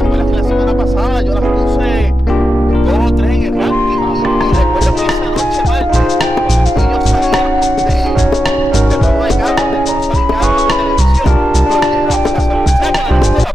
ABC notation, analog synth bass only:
X:1
M:4/4
L:1/16
Q:"Swing 16ths" 1/4=107
K:Cmix
V:1 name="Analog synth bass" clef=bass
_G,,,12- G,,,2 C,,2- | C,,8 z8 | B,,, z B,,, z6 z B,,, z3 B,,, z | _A,,, z A,,, z6 z A,,, z3 A,,, z |
_G,,, z G,,, z6 z G,,, z3 C,, z | C,, z C,, z6 z C,, z2 C,, G,,, B,,, |]